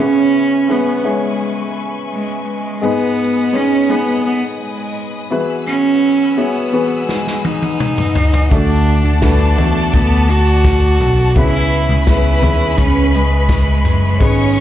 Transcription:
Already playing: B3 C#4
0.00 C#3 C#4 E4 G#4 B4 E5 G#5 C#6
0.68 B3 C#4 E4 G#4 B4
1.04 G#3 B3 C#4 E4 G#4 C#5
2.13 G#3
2.48 G#3
2.81 G#2 G#3 B3 D#4 G#4 B4 D#5 G#5 D#6
3.52 G#3 B3 C#4 D#4 G#4 C#5
3.88 G#3 B3 D#4 G#4 B4
4.26 B3
4.62 G#3
5.30 E3 B3 E4 F#4 G#4 B4 F#5 G#5 E6
5.67 C#4
6.37 B3 E4 F#4 G#4 C#5
6.72 E3 B3 F#4 G#4 B4
7.09 G#3, snare
7.27 snare
7.45 D#4, high tom
7.62 high tom
7.80 mid tom
7.98 mid tom
8.15 floor tom
8.33 floor tom
8.51 D2 D3 A3 D4 F#4 A4 D5 A5 D6, kick, closed hi-hat
8.86 closed hi-hat
9.05 D2
9.22 A3 D4 F#4 A4 B4, kick, snare, closed hi-hat
9.56 E2 A3 D4 E4 A4 D5, closed hi-hat, floor tom
9.64 F#4
9.93 D2 B3, kick, closed hi-hat
10.30 F#4, closed hi-hat
10.64 kick, snare, closed hi-hat
11.00 B1, closed hi-hat, floor tom
11.35 C#2 C#3 B3 C#4 E4 G#4 B4 E5 G#5 B5 C#6, kick, closed hi-hat
11.71 closed hi-hat
11.89 C#2
12.06 B3 C#4 E4 G#4 B4, kick, snare, closed hi-hat
12.42 D#2 B3 C#4 E4 G#4 B4, closed hi-hat, floor tom
12.77 C#2 C#4, kick, closed hi-hat
13.14 G#3, closed hi-hat
13.49 kick, snare, closed hi-hat
13.85 F#1, closed hi-hat, floor tom
14.19 G#1 G#2 G#3 B3 C#4 D#4 G#4 B4 C#5 D#5 C#6 D#6, kick, closed hi-hat
14.56 closed hi-hat

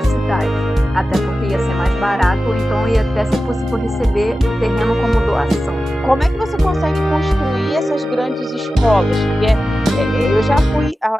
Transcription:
0.03 G#1 G#2 G#3 B3 D#4 G#4 C5 D#5 C6, kick, closed hi-hat
0.07 C4 D#4 G#4 C5
0.41 A#4, closed hi-hat
0.45 A#3 A#4
0.76 C2, kick, closed hi-hat
1.12 C2 C3 G#3 C4 C#4 A#4 E5 G5 A#5, snare, closed hi-hat
1.16 G#3 E4 G#4
1.49 A#3 E4 G4 A#4, closed hi-hat
1.86 kick, closed hi-hat
2.21 G#1 G#2 C4 F4 G#4 C5 F5 C6, kick, closed hi-hat
2.26 C5
2.59 closed hi-hat
2.95 C2, kick, closed hi-hat
3.31 C4 F4 G5, snare, closed hi-hat
3.68 G5, closed hi-hat
3.88 G#5
4.04 A#5, kick, closed hi-hat
4.40 A#1 A#2 A#3 C#4 F4 A4 A#4 C#5 C#6, kick, closed hi-hat
4.49 A#4
4.77 A#3 C#4 F4 A#4, closed hi-hat
5.13 C#2, kick, closed hi-hat
5.48 C#4 F4 A#4, snare, closed hi-hat
5.52 G#3 C#4 G#4
5.86 closed hi-hat
6.22 kick, closed hi-hat
6.58 D#2 D#3 G3 A#3 D#4 G4 A#4 D#5 G5 D#6, kick, closed hi-hat
6.95 closed hi-hat
7.31 G2, kick, closed hi-hat
7.66 D#4 G4 C5
7.76 C#5
8.75 G#1 G#2 G#3 C4 D#4 G#4 A#4 D#5 G5 C6, kick, crash, tambourine
8.80 G#3 C4 D#4 G#4
8.85 A#4
9.13 closed hi-hat, tambourine
9.48 A#1, kick, closed hi-hat
9.53 A#3 A#4
9.85 G1 G#3 C4 D#4 G4 A4 C5, snare, closed hi-hat, tambourine
9.94 A#4
10.21 closed hi-hat
10.57 C2 G#3 G#4, kick, closed hi-hat, tambourine

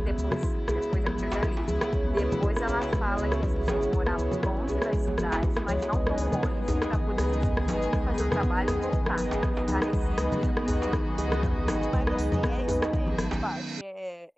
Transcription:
Already playing: C#2 C#3 G#3 B3 E4
0.06 B3
0.18 C#2, muted conga, cabasa
0.31 F#4, cross-stick, high conga, low conga, cabasa
0.43 E4, kick, cabasa
0.56 muted conga
0.68 B1 G#4, cross-stick, djembe tone, cabasa
0.82 cabasa
0.93 G#3, kick, muted conga, cabasa
1.07 B3, cross-stick, djembe tone, high conga
1.18 G#1, high conga, cabasa
1.32 G#1 F#4, djembe slap, muted conga, cabasa
1.43 E4, kick, cross-stick, djembe tone, high conga, cabasa
1.57 djembe slap
1.68 C#2 G#4, high conga, cabasa
1.81 cross-stick, djembe slap, muted conga, cabasa
1.92 C#2 C#4 E4 G#4 B4 C#5, kick, high conga, cabasa
2.07 B3
2.17 C#2, cross-stick, muted conga, cabasa
2.32 F#4, high conga, low conga, cabasa
2.43 E4, kick, cabasa
2.56 cross-stick, muted conga
2.68 B1 G#4, djembe tone, cabasa
2.81 djembe slap, cabasa
2.92 G#3, kick, cross-stick, muted conga, djembe tone, cabasa
3.07 B3
3.17 C#2 C#4 E4 G#4 B4 C#5, djembe tone, cabasa
3.31 F#4, cross-stick, muted conga, high conga, cabasa
3.43 E4, kick, high conga, cabasa
3.56 djembe tone
3.67 G#1 G#4, cross-stick, djembe slap, high conga, cabasa
3.81 muted conga, cabasa
3.93 C#2 C#4 E4 G#4 B4 C#5, kick, high conga, cabasa
4.06 B3, cross-stick
4.18 C#2, muted conga, cabasa
4.31 F#4, high conga, low conga, cabasa
4.43 E4, kick, cross-stick, cabasa
4.57 muted conga
4.68 B1 G#4, djembe tone, cabasa
4.82 cross-stick, cabasa
4.93 G#3, kick, muted conga, cabasa
5.07 B3, high conga, djembe tone
5.18 G#1 F#4, cross-stick, high conga, cabasa
5.31 G#1 E4, muted conga, djembe slap, cabasa
5.43 F#4, kick, djembe tone, high conga, cabasa
5.57 cross-stick, djembe slap
5.68 C#2 C#5, high conga, cabasa
5.82 muted conga, djembe slap, cabasa
5.93 C#2 D#3 G#3 B3 D#4 G#4 B4 D#5, kick, high conga, cabasa
6.07 F#3, cross-stick
6.18 C#2, open hi-hat, muted conga, cabasa
6.32 C#4, high conga, low conga, cabasa
6.43 B3, kick, cross-stick, cabasa
6.57 muted conga
6.68 B1 D#4, mid tom, open hi-hat, djembe tone, cabasa
6.82 cross-stick, djembe slap, cabasa
6.93 D#3, kick, muted conga, djembe tone, cabasa
7.07 F#3
7.18 C#2 B3 D#4 G#4 B4 D#5, cross-stick, open hi-hat, djembe tone, cabasa
7.31 C#4, muted conga, high conga, cabasa
7.42 B3, kick, mid tom, high conga, cabasa
7.57 cross-stick, djembe tone
7.68 G#1 D#4, open hi-hat, djembe slap, high conga, cabasa
7.82 muted conga, cabasa
7.93 C#2 G#3 B3 D#4 G#4 B4 D#5, kick, cross-stick, high conga, cabasa
8.07 F#3
8.18 C#2, open hi-hat, muted conga, cabasa
8.32 C#4, cross-stick, mid tom, high conga, low conga, cabasa
8.43 B3, kick, cabasa
8.57 muted conga
8.68 B1 D#4, cross-stick, mid tom, open hi-hat, djembe tone, cabasa
8.82 cabasa
8.92 D#3, kick, muted conga, cabasa
9.06 F#3, cross-stick, high conga, djembe tone
9.17 G#1 B3 D#4 G#4 B4 D#5, open hi-hat, high conga, cabasa
9.31 G#1 C#4, djembe slap, muted conga, cabasa
9.43 B3, kick, cross-stick, high conga, djembe tone, cabasa
9.57 djembe slap
9.68 C#2 D#4, open hi-hat, high conga, cabasa
9.81 cross-stick, muted conga, djembe slap, cabasa
9.93 C#2 G#3 B3 D#4 F#4 G#4 B4 D#5, kick, high conga, cabasa
10.07 F#3
10.18 C#2, cross-stick, open hi-hat, muted conga, cabasa
10.32 C#4, high conga, low conga, cabasa
10.43 B3, kick, cabasa
10.57 cross-stick, muted conga
10.68 B1 D#4, mid tom, open hi-hat, djembe tone, cabasa
10.82 djembe slap, cabasa
10.93 D#3, kick, cross-stick, muted conga, djembe tone, cabasa
11.07 F#3
11.18 C#2 B3 D#4 G#4 B4 D#5, open hi-hat, djembe tone, cabasa
11.32 C#4, cross-stick, muted conga, high conga, cabasa
11.43 B3, kick, mid tom, high conga, cabasa
11.58 djembe tone
11.67 G#1 D#4, cross-stick, open hi-hat, djembe slap, high conga, cabasa
11.81 muted conga, cabasa
11.93 C#2 G#3 B3 D#4 G#4 B4 D#5, kick, high conga, low conga, cabasa
12.07 F#3, cross-stick
12.18 C#2, open hi-hat, muted conga, cabasa
12.32 C#4, mid tom, high conga, low conga, cabasa
12.43 B3, kick, cross-stick, cabasa
12.57 muted conga
12.68 B1 D#4, mid tom, open hi-hat, djembe tone, cabasa
12.82 cross-stick, djembe slap, cabasa
12.93 D#3, kick, reverse cymbal, muted conga, cabasa
13.07 F#3, high conga, djembe tone
13.18 G#1, cross-stick, open hi-hat, high conga, cabasa
13.31 G#1 C#4, djembe slap, muted conga, cabasa

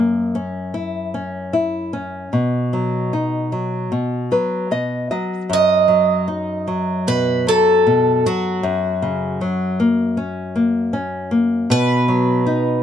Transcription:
Already playing: F#2 A#3
0.35 C#4
0.74 E4
1.14 C#4
1.53 E4
1.93 C#4
2.33 B2
2.73 F#3
3.13 D#4
3.52 F#3
3.92 B2
4.32 F#3 B4
4.71 B2 D#5
5.11 F#3 D#5
5.50 F#2 D#5
5.88 F#3
6.28 D#4
6.67 F#3
7.07 B2 B4
7.47 F#3 A4
7.87 B2
8.26 F#3 F#4
8.63 F#2
9.02 C#3
9.41 F#3
9.80 A#3
10.17 C#4
10.56 A#3
10.93 C#4
11.31 A#3
11.70 B2 B4
12.08 F#3
12.46 D#4

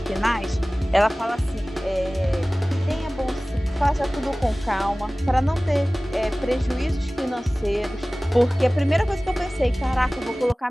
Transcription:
Already playing: F#1 C#4 E4 F#4 A4 E5
0.06 snare, closed hi-hat
0.16 F#1, snare, closed hi-hat
0.25 snare, closed hi-hat
0.35 snare
0.44 B1, snare, closed hi-hat
0.53 kick
0.62 snare, closed hi-hat
0.72 snare
0.82 kick, closed hi-hat
0.92 snare
1.00 snare, closed hi-hat
1.10 snare, closed hi-hat
1.20 snare, closed hi-hat
1.29 snare, closed hi-hat
1.38 F#1 C#4 E4 F#4 A4 E5, kick, closed hi-hat
1.48 snare
1.57 closed hi-hat
1.67 snare
1.76 snare, closed hi-hat
1.87 closed hi-hat
1.96 closed hi-hat
2.05 snare, closed hi-hat
2.15 F#2, closed hi-hat
2.24 kick, snare
2.33 snare, closed hi-hat
2.43 snare, closed hi-hat
2.52 snare, closed hi-hat
2.62 snare, closed hi-hat
2.71 snare, closed hi-hat
2.81 snare
2.90 F#1 C#4 E4 F#4 A4 E5, snare, closed hi-hat
3.00 snare
3.09 snare, closed hi-hat
3.19 F#1, snare
3.28 snare, closed hi-hat
3.38 snare
3.47 B1, closed hi-hat
3.57 kick
3.66 snare, closed hi-hat
3.71 snare, closed hi-hat
3.76 snare, closed hi-hat
3.85 E1, kick, closed hi-hat
3.95 snare
4.04 F#1, snare, closed hi-hat
4.14 snare, closed hi-hat
4.23 snare, closed hi-hat
4.33 snare, closed hi-hat
4.42 F#1 C#4 E4 F#4 A4 E5 C#7, kick, closed hi-hat, crash
4.52 snare
4.61 closed hi-hat
4.71 snare
4.80 snare, closed hi-hat
4.99 closed hi-hat
5.09 snare
5.18 F#2, closed hi-hat
5.28 kick
5.37 closed hi-hat
5.47 kick
5.56 snare, closed hi-hat
5.66 snare
5.75 snare, closed hi-hat
5.85 snare
5.94 F#1 C#4 E4 F#4 A4 E5, snare, closed hi-hat
6.04 snare
6.13 snare, closed hi-hat
6.23 F#1, snare, closed hi-hat
6.32 snare, closed hi-hat
6.42 snare
6.51 B1, snare, closed hi-hat
6.61 kick
6.70 snare, closed hi-hat
6.80 snare
6.89 kick, closed hi-hat
7.08 closed hi-hat
7.18 snare
7.27 closed hi-hat
7.37 snare
7.46 F#1 C#4 E4 F#4 A4 E5, kick, closed hi-hat
7.56 snare
7.65 closed hi-hat
7.75 snare
7.84 snare, closed hi-hat
8.03 snare, closed hi-hat
8.13 snare, closed hi-hat
8.22 F#2, snare, closed hi-hat
8.32 snare, closed hi-hat
8.41 snare, closed hi-hat
8.51 snare, closed hi-hat
8.60 snare, closed hi-hat
8.70 snare
8.79 closed hi-hat
8.89 snare
8.98 F#1 C#4 E4 F#4 A4 E5, kick, closed hi-hat
9.08 snare
9.17 closed hi-hat
9.27 F#1, snare
9.36 snare, closed hi-hat
9.46 snare
9.55 B1, closed hi-hat
9.65 kick
9.74 closed hi-hat
9.84 snare
9.93 kick, closed hi-hat
10.03 snare
10.12 snare, closed hi-hat
10.22 snare, closed hi-hat
10.26 snare, closed hi-hat
10.31 snare
10.41 closed hi-hat

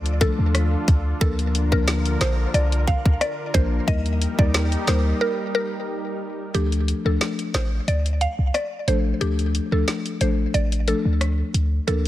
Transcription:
Already playing: D2 D3 D4 F4 A4
0.06 closed hi-hat
0.21 F3 A3 D4 A4, kick, closed hi-hat
0.39 D#2
0.55 cross-stick, closed hi-hat
0.88 D2, kick, closed hi-hat
1.21 D2 D3 F3 A#3 D4 A4 A#4, kick, closed hi-hat
1.39 closed hi-hat
1.55 closed hi-hat
1.72 F3 A#3 D4 A#4, kick
1.88 snare, closed hi-hat
2.06 closed hi-hat
2.21 A#1 C5, snare, closed hi-hat
2.54 C2 D5, closed hi-hat
2.72 closed hi-hat
2.87 F5, kick, closed hi-hat
3.05 D2, kick
3.21 D5, cross-stick, closed hi-hat
3.54 A#1 F3 A#3 D4 A#4 C5, kick, closed hi-hat
3.87 D#2 G3 A#3 D#4 G4 A#4 D#5, kick, closed hi-hat
4.06 closed hi-hat
4.22 closed hi-hat
4.38 D#2 G3 A#3 D#4 A#4 D5, kick
4.54 cross-stick, snare, closed hi-hat
4.72 closed hi-hat
4.87 D2 G3 A#3 D#4 A#4 C5, snare, closed hi-hat
5.21 A#4
5.55 A#4
6.54 D2 F3 A3 D4 G4 A4, closed hi-hat
6.72 closed hi-hat
6.88 closed hi-hat
7.05 D2 F3 A3 D4 A4
7.21 snare, closed hi-hat
7.39 closed hi-hat
7.54 A1 C5, snare, closed hi-hat
7.88 D2 D5, closed hi-hat
8.06 closed hi-hat
8.21 F5, closed hi-hat
8.39 C2
8.54 D5, cross-stick, closed hi-hat
8.88 A1 F3 A3 D4 A4 C5, closed hi-hat
9.21 D2 F3 A3 D4 G4 A4, closed hi-hat
9.39 closed hi-hat
9.55 closed hi-hat
9.72 D2 F3 A3 D4 A4
9.88 snare, closed hi-hat
10.06 closed hi-hat
10.21 A1 F3 A3 D4 A4 C5, closed hi-hat
10.54 A1 D5, closed hi-hat
10.72 closed hi-hat
10.88 F3 A3 D4 A4, closed hi-hat
11.05 D2
11.21 cross-stick, closed hi-hat
11.54 D2, closed hi-hat
11.88 D2 F3 A#3 D4 A4 A#4, closed hi-hat

